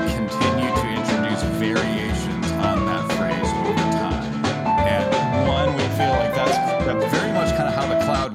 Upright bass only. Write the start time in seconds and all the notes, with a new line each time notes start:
0.07 D2
0.41 F#2
0.75 A2
0.96 B2
1.09 A2
1.42 A1
1.76 E2
1.97 C#2
2.09 C#2
2.43 E2
2.64 D2
2.76 A1
3.10 C#2
3.43 E2
3.64 G2
3.78 E2
4.11 D2
4.45 A2
4.65 F#2
4.78 F#2
5.12 A2
5.32 G2
5.45 E1
5.79 G#1
6.13 B1
6.32 D2
6.47 B1
6.80 A1
7.14 E2
7.35 C#2
7.47 C#2
7.81 E2
8.02 D2
8.14 A1